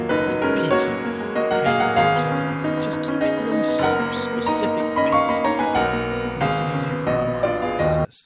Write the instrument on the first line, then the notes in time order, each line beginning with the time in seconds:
upright piano
Already playing: D#1 D#2 F#3 G#3 A#3 C#4 F4 F#4 A#4 C#5 D#5
0.09 F#1 D#4 B4
0.27 F#3
0.42 G#3 C#4 A#4
0.57 F#3
0.71 A#3 F#4 C#5
0.88 F#3
1.05 A#3
1.20 G#3
1.35 A#3 F#4 D#5
1.51 F#3 A#4 F#5
1.66 A#3 G#4 F5
1.80 F#3 A#4 F#5
1.96 G#1 G#4 F5
2.16 B3
2.32 C#4
2.48 B3
2.64 D#4
2.77 B3
2.93 D#4
3.08 C#4
3.21 D#4 G#4 D#5
3.37 B3
3.52 D#4
3.68 B3
3.79 F#1 F#5
3.84 A#4
4.00 A#3
4.16 B3
4.33 A#3
4.46 D#4 D#5 A#5
4.65 A#3
4.80 D#4
4.96 C#4 D#5 B5
5.12 D#4 F5 C#6
5.29 A#3 D#5 B5
5.44 D#4 C#5 A#5
5.59 A#3 B4 G#5
5.75 B1 A#4 F#5
5.93 A#3
6.11 B3
6.25 A#3
6.41 G#1 G#4 F5
6.58 B3
6.74 C#4
6.90 B3
7.07 A#1 F#4 D#5
7.27 B3
7.43 D4 F4 D5
7.62 B3 G#4 F5
7.79 D#1 D#2 F#4 D#5
7.99 A#3